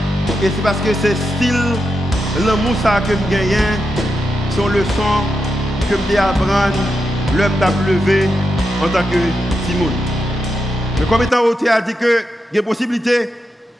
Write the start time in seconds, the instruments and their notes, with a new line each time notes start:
Already playing: fingered electric bass G1, distorted electric guitar G2 D3 G3
0.27 fingered electric bass F#1, distorted electric guitar F#2 C#3 F#3, snare, crash
0.83 crash
1.20 crash
1.74 crash
2.12 fingered electric bass B0, distorted electric guitar B1 F#2 B2, kick, crash
2.66 crash
3.05 crash
3.58 fingered electric bass D1, distorted electric guitar D2 A2 D3, kick, crash
3.96 fingered electric bass B0, distorted electric guitar B1 F#2 B2, snare, crash
4.51 crash
4.89 fingered electric bass C#1, distorted electric guitar C#2 G#2 C#3, kick, crash
5.44 crash
5.81 fingered electric bass B0, distorted electric guitar B1 F#2 B2, kick, crash
6.34 fingered electric bass C#1, distorted electric guitar C#2 G#2 C#3, kick, crash
6.72 fingered electric bass B0, distorted electric guitar B1 F#2 B2, crash
7.26 fingered electric bass G1, distorted electric guitar G2 D3 G3, kick, crash
7.66 snare, crash
8.21 crash
8.57 fingered electric bass B1, distorted electric guitar B2 F#3 B3, kick, crash
9.13 crash
9.49 fingered electric bass B0, distorted electric guitar B1 F#2 B2, kick, crash
10.06 crash
10.44 crash
10.96 fingered electric bass D1, distorted electric guitar D2 A2 D3, kick, crash